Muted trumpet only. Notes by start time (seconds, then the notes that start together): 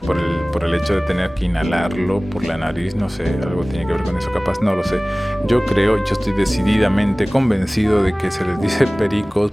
0.08 C5
0.60 D5
3.83 A4
4.10 B4
4.65 D5
5.45 C5
6.26 B4
6.53 A4
7.83 F4
8.10 G4
8.63 E4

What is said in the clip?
por, el, por el hecho de tener que inhalarlo por la nariz, no sé, algo tiene que ver con eso, capaz no lo sé. Yo creo, yo estoy decididamente convencido de que se les dice pericos